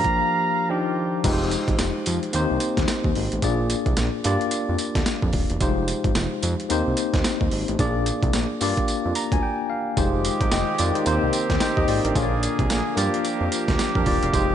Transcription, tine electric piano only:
Already playing: F3 A#3 D4 G4
0.70 F3 D4 D#4 G4
1.24 G#3 D#4 F4 G4 B4
1.33 C5
2.33 A#3 C4 D#4 G4 C5
3.43 A#3 D4 F4 G#4 D5
4.24 A#3 D4 F4 G4 D5
5.60 G3 D#4 F4 G4 C5
5.67 G#3
6.69 A#3 C4 D#4 G4 C5
7.79 A#3 D4 F4 G#4 D5
8.61 A#3 D4 F4 G4 D5
9.16 A#5
9.32 G#5
9.43 G5
9.70 F5
9.96 G#3 D#4 F4 G4 C5
10.41 A#4 G5
10.52 G4 D#5
10.79 F4 D5
10.95 D#4 C5
11.05 A#3 C4 D#4 F4 C5
11.13 G4
11.61 D#4 C5
11.77 G4 D#5
11.88 F4 D5
12.05 D4 A#4
12.15 A#3 D4 F4 G#4 C#5
12.23 D5
12.96 A#3 D4 F4 G4 D5
13.96 D4 A#4
14.07 F4 D5
14.23 F5
14.32 G#3 D#4 F4 G4 C5

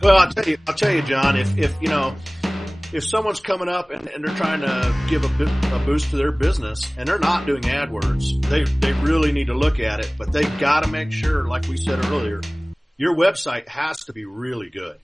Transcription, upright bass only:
Already playing: E2
1.24 G2
1.64 E2
4.83 C2
7.64 D#2
8.03 C2
10.27 D#2
10.84 A2
11.24 E2

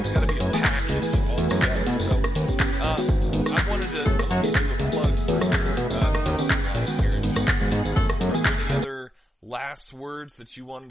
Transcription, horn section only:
4.06 A3 A4
4.31 F#3 F#4
6.01 D#3 D#4
7.96 A3 A4

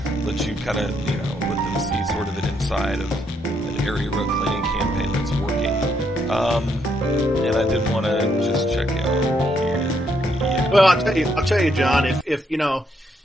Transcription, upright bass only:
Already playing: C2
0.56 B1
1.06 A#1
1.91 F2
2.43 B1
3.27 E2
3.61 B1
3.78 A1
4.63 F#1
5.14 B1
5.99 G1
6.50 C2
7.35 G2
7.86 G2
8.71 C2
9.22 F2
10.06 C2
10.57 B1
11.42 F#2
11.92 E2

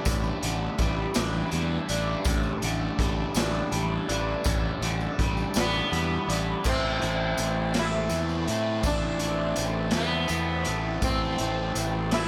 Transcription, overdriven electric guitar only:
Already playing: G3 D4
0.07 A2
0.44 D3
0.81 G3
1.17 D4
1.52 G3
1.90 D4
2.27 A2
2.64 D3
3.00 G3
3.35 D4
3.72 G3
4.08 D4
4.45 A2
4.82 D3
5.21 G3
5.56 D4
5.92 G3
6.29 D4
6.64 A2 E3 A3 C4
6.68 E4
7.00 A3 C4 E4
7.74 A2 E3 A3 C4 E4
8.10 E3 A3 C4 E4
8.46 A3 C4 E4
8.83 A2 E3 A3 C4 E4
9.20 A3 C4 E4
9.92 A2 E3 A3 C4 E4
10.28 E3 A3 C4 E4
10.64 A3 C4 E4
11.01 A2 E3 A3 C4 E4
11.39 A3 C4 E4
12.12 A2 E3 A3 C4 E4

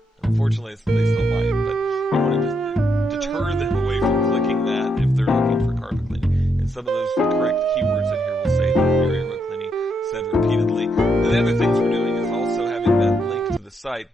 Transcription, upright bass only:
0.23 A1
0.87 A1
1.18 A#1
2.76 G#1
3.39 F#1
3.71 G1
4.97 C2
5.28 A#1
5.60 A#1
5.91 D#1
6.10 E1
6.23 F1
7.81 G1
8.45 E1
8.76 F1
10.34 A1
10.98 A1
11.29 A#1
12.86 G1
13.50 C#2

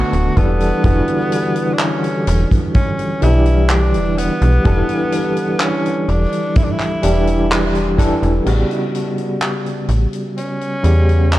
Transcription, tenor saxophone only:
Already playing: F#4
0.37 B3
1.73 D4
1.81 C#4
2.75 C#4
3.23 E4
3.71 D4
4.18 B3
5.62 C#4
6.09 D4
6.57 E4
6.64 D4
6.71 E4
10.37 C#4

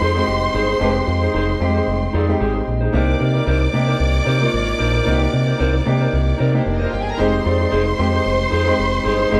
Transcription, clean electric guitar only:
0.00 D#4 G#4 C5
0.15 D#4 G#4 C5
0.27 muted clean electric guitar stroke
0.42 muted clean electric guitar stroke
0.54 D#4 G#4 C5
0.69 D#4 G#4 C5
0.80 D#4 G#4 C5
0.95 muted clean electric guitar stroke
1.07 muted clean electric guitar stroke
1.22 D#4 G#4 C5
1.34 D#4 G#4 C5
1.49 muted clean electric guitar stroke
1.60 muted clean electric guitar stroke
1.75 D#4 G#4 C5
2.01 muted clean electric guitar stroke
2.13 D#4 G#4 D5
2.28 muted clean electric guitar stroke
2.39 D#4 G#4 C5
2.55 muted clean electric guitar stroke
2.66 muted clean electric guitar stroke
2.81 D#4 G#4 C5
2.93 D#4 A#4 C5
3.19 D#4 A#4 D5
3.34 D#4 A#4 D5
3.46 D#4 A#4 C5
3.61 muted clean electric guitar stroke
3.73 muted clean electric guitar stroke
3.87 D#4 A#4 C5
3.99 muted clean electric guitar stroke
4.14 muted clean electric guitar stroke
4.25 D#4 A#4 C5
4.40 D#4 A#4 C5
4.51 muted clean electric guitar stroke
4.66 muted clean electric guitar stroke
4.78 D#4 A#4 C5
4.93 D#4 A#4 C5
5.05 D#4 A#4 C5
5.20 muted clean electric guitar stroke
5.32 muted clean electric guitar stroke
5.47 D#4 A#4 C5
5.58 D#4 A#4 C5
5.74 muted clean electric guitar stroke
5.85 muted clean electric guitar stroke
6.00 D#4 A#4 C5
6.27 muted clean electric guitar stroke
6.38 D#4 A#4 D5
6.53 muted clean electric guitar stroke
6.65 muted clean electric guitar stroke
6.80 D#4 A#4 C5
6.91 muted clean electric guitar stroke
7.06 muted clean electric guitar stroke
7.18 D#4 G#4 C5
7.44 D#4 G#4 D5
7.59 D#4 G#4 D5
7.70 D#4 G#4 C5
7.86 muted clean electric guitar stroke
7.97 muted clean electric guitar stroke
8.12 D#4 G#4 C5
8.24 muted clean electric guitar stroke
8.39 muted clean electric guitar stroke
8.50 D#4 G#4 C5
8.65 D#4 G#4 C5
8.77 muted clean electric guitar stroke
8.92 muted clean electric guitar stroke
9.04 D#4 G#4 C5
9.18 D#4 G#4 C5
9.30 D#4 G#4 C5

